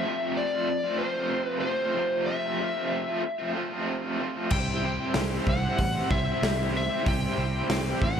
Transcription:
Already playing: E5
0.04 F2 C3 F3 A3 C4
0.08 F4
0.21 F3 A3 C4 F4
0.37 D5
0.53 F3 A3 C4 F4
0.69 muted overdriven electric guitar stroke
0.83 F3 A3 C4 F4
0.98 F3 A3 C5
1.03 C4 F4
1.16 F2 C3 F3 A3 C4 F4
1.46 A3 C4 F4 B4
1.51 F3
1.60 F3 C5
1.65 A3 C4 F4
1.80 F3 A3 C4 F4
1.95 F2 C3 F3 A3 C4 F4
2.26 F3 A3 E5
2.30 C4 F4
2.59 F2 C3 F3 A3 C4 F4
2.74 F3 A3 C4 F4
3.06 F3 A3 C4 F4
3.23 muted overdriven electric guitar stroke
3.39 F3 A3 C4 F4
3.54 F3 A3 C4 F4
3.70 F2 C3 F3 A3 C4 F4
4.01 F3 A3 C4 F4
4.18 F3 A3 C4 F4
4.34 F3 A3 C4 F4
4.49 C2 C3 G3 C4 E4 G4 C5 G5, kick, crash
4.54 G4 C5
4.82 C4 E4 G4 C5
5.13 C2 C3 G3 C4 E4 G4 C5, snare, open hi-hat
5.29 C4 E4 G4 C5
5.47 C2 F#5, kick
5.62 C4 E4 G4 C5
5.78 A1, muted overdriven electric guitar stroke, kick, open hi-hat
5.92 E4 G4 C5
5.96 C4
6.08 C2 C4 E4 G4 C5 E5, kick
6.25 C3 G3 C4 E4 G4 C5
6.42 C2, snare, open hi-hat
6.56 C4 E4 G4 C5
6.71 C4 E4 G4 C5
6.77 E5
6.88 C4 E4 G4 C5
7.03 C2 C3 G3 C4 E4 G4 C5, kick, open hi-hat
7.08 C4 E4 G4 C5 G5
7.36 C2 C4 E4 G4
7.40 C5
7.69 C2 C3 G3 C4 E4 G4 C5, snare, open hi-hat
7.84 C4 E4 G4 C5
8.02 A1 F#5, kick
8.15 C5

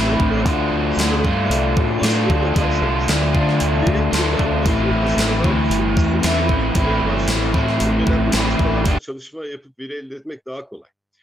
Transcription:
Already playing: A1 A2 E3 A3 C4 E4
0.20 A1, kick
0.45 D2 D3 A3 D4, kick, open hi-hat
0.49 F4
0.71 D2
0.97 D2, snare, open hi-hat
1.24 G2 D3 A3 D4 F4, kick
1.50 C2, open hi-hat
1.77 A2, kick
2.02 A2 D3 A3 D4 F4, snare, open hi-hat
2.29 D2, kick
2.54 D2 D3 A3 D4 F4, kick, open hi-hat
2.81 C2
3.08 D2, snare, open hi-hat
3.33 D3 A3 D4 F4, kick
3.49 snare
3.60 D2, open hi-hat
3.86 D2, kick
4.11 D2 D3 A3 D4 F4, snare, open hi-hat
4.39 D2, kick
4.64 A1 A2 E3 A3 C4 E4, kick, open hi-hat
4.91 A1
5.07 snare
5.17 A1, snare, open hi-hat
5.43 D2 A2 E3 A3 C4 E4, kick
5.70 G1, open hi-hat
5.96 E2, kick
6.22 E2 A2 E3 A3 C4 E4, snare, open hi-hat
6.48 A1, kick
6.74 A1 A2 E3 A3 C4 E4, kick, open hi-hat
7.01 G1
7.28 A1, snare, open hi-hat
7.53 A2 E3 A3 C4 E4, kick
7.68 snare
7.80 A1, open hi-hat
8.07 A1, kick
8.32 A1 A2 E3 A3 C4 E4, snare, open hi-hat
8.59 A1, kick
8.85 G1 G3 A3 D4 G4, kick, open hi-hat

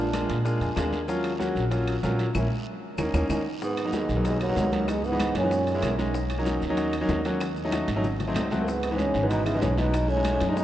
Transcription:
Already playing: A#1 A#2 D4
0.13 G#3 A#3 D4 F4, high bongo, high conga, high timbale, low timbale, short guiro, claves, maracas
0.29 A#2, high bongo, high conga, high timbale, short guiro, maracas
0.45 G#3 A#3 D4 F4, high bongo, high conga, long guiro, maracas
0.60 F2 G#5, high conga, high timbale, maracas
0.76 D#2 G#3 A#3 D4 G#4 F5, high bongo, low bongo, high conga, high timbale, low timbale, short guiro, claves, maracas
0.93 high bongo, high conga, short guiro, maracas
1.08 F#3 A#3 C#4 F4, high bongo, high conga, long guiro, maracas
1.24 high bongo, high conga, high timbale, claves, maracas
1.39 F#3 A#3 C#4 F#4, high bongo, high conga, low timbale, short guiro, maracas
1.55 A#1, high bongo, high conga, short guiro, maracas
1.71 F#3 A#3 C#4 F4, high bongo, high conga, high timbale, long guiro, maracas
1.87 high conga, high timbale, claves, maracas
2.03 A#1 F#3 A#3 C#4 F4, high bongo, low bongo, high conga, low timbale, short guiro, maracas
2.19 high bongo, high timbale, short guiro, maracas
2.35 A#1 A#3 C#4 E4, low bongo, high conga, high timbale, long guiro, claves, maracas
2.98 D#2 A#3 C#4 D#4, low bongo, high conga, high timbale, long guiro, claves, maracas
3.13 D#2 A#3 C#4 D#4, low bongo, high conga, high timbale, long guiro, claves, maracas
3.29 D#2 A#3 C#4 D#4, low bongo, high conga, high timbale, long guiro, claves, maracas
3.62 G#2 B3, high bongo, high conga, long guiro, maracas
3.77 high bongo, high conga, high timbale, claves, maracas
3.85 F#3 A#3 B3 D#4
3.93 D#2 G#3, high bongo, high conga, low timbale, short guiro, maracas
4.09 B1, high bongo, high conga, short guiro, maracas
4.17 F#3 A#3 B3 D#4
4.25 D#2 G#3, high bongo, high conga, high timbale, long guiro, maracas
4.40 D#2 F#3, high conga, high timbale, claves, maracas
4.49 F#3 A#3 B3 D#4
4.56 C#2, high bongo, low bongo, high conga, low timbale, short guiro, maracas
4.72 F#3 A#3 B3 D#4, high bongo, high conga, high timbale, short guiro, maracas
4.88 E2 G#3, high bongo, high conga, high timbale, long guiro, claves, maracas
5.04 G#2 B3, high bongo, high conga, maracas
5.12 E3 G#3 B3 D#4
5.20 high bongo, high conga, high timbale, low timbale, short guiro, claves, maracas
5.35 F#2 A#2 C#4, high bongo, high conga, high timbale, short guiro, maracas
5.43 E3 G#3 B3 D#4
5.51 high bongo, high conga, long guiro, maracas
5.67 high conga, high timbale, maracas
5.75 G#3 A#3 C#4 E4
5.82 B1, high bongo, low bongo, high conga, high timbale, low timbale, short guiro, claves, maracas
5.99 G#3 A#3 C#4 D#4, high bongo, high conga, short guiro, maracas
6.14 high bongo, long guiro, maracas
6.30 high bongo, high conga, high timbale, claves, maracas
6.38 F#3 A#3 C#4 D#4
6.46 high bongo, high conga, low timbale, short guiro, maracas
6.62 D#2, high bongo, high conga, short guiro, maracas
6.70 F#3 A#3 C#4 D#4
6.77 high bongo, high conga, high timbale, long guiro, maracas
6.93 high conga, high timbale, claves, maracas
7.01 F#3 A#3 C#4 D#4
7.08 D#2, high bongo, low bongo, high conga, low timbale, short guiro, maracas
7.25 F#3 A#3 C#4 F#4, high bongo, high timbale, short guiro, maracas
7.40 high bongo, high conga, high timbale, long guiro, claves, maracas
7.56 high bongo, high conga, maracas
7.65 F#3 A3 C#4 D#4
7.72 high bongo, high conga, high timbale, low timbale, short guiro, claves, maracas
7.88 G#1, high conga, high timbale, short guiro, maracas
7.96 F#3 A3 C#4 D#4
8.03 low bongo, high conga, long guiro, maracas
8.20 low bongo, high conga, high timbale, maracas
8.28 F#3 A3 C4 D#4
8.34 C#2, low bongo, high conga, high timbale, low timbale, short guiro, claves, maracas
8.50 F#3 A3 C4 F#4, low bongo, high conga, short guiro, maracas
8.60 F#2 A#3
8.66 G#2 B3, high bongo, high conga, long guiro, maracas
8.83 high bongo, high conga, high timbale, claves, maracas
8.91 E3 G#3 B3 D#4
8.98 G#2 C#4, high bongo, high conga, low timbale, short guiro, maracas
9.14 G#1, high bongo, high conga, short guiro, maracas
9.23 E3 G#3 B3 D#4
9.29 B2 D#4, high bongo, high conga, high timbale, long guiro, maracas
9.45 C#3 E4, high conga, high timbale, claves, maracas
9.55 E3 G#3 B3 D#4
9.60 B1 G#2 C#4, high bongo, low bongo, high conga, low timbale, short guiro, maracas
9.77 B2 E3 G#3 B3 D#4, high conga, high timbale, short guiro, maracas
9.93 high bongo, high timbale, long guiro, claves, maracas
10.09 A2 C#4, high bongo, high conga, maracas
10.17 G#3 A3 C#4 D#4
10.25 high bongo, high conga, high timbale, low timbale, short guiro, claves, maracas
10.40 F#2, high bongo, high conga, high timbale, short guiro, maracas
10.49 A2 G#3 A3 C#4 D4 D#4
10.56 B2 D#4, high bongo, high conga, long guiro, maracas

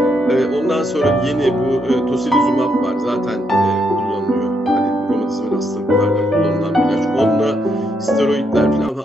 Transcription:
Already playing: B1 F#3 B3 D4 B4 C#5 D5 E5
0.27 B3
0.65 F#3
1.01 B1 D5
1.44 F#3
1.89 B3
2.32 D4 B5
2.73 B3
3.13 F#3
3.50 G2 A5
3.90 G3
4.28 B3
4.66 D4 G5
5.09 B3
5.51 G3
5.89 G#2 B4
6.32 E3 D5
6.75 B3 D4 F#5
7.18 A2 E5
7.65 G3
8.08 A3 C#4 C#5
8.52 D2 F#3 A3 D4 D5

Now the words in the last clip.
E, ondan sonra yeni bu e, tosilizumab var. Zaten e, kullanılıyor. Hani romatizmal hastalıklarda kullanılan bir ilaç. Onunla steroidler falan.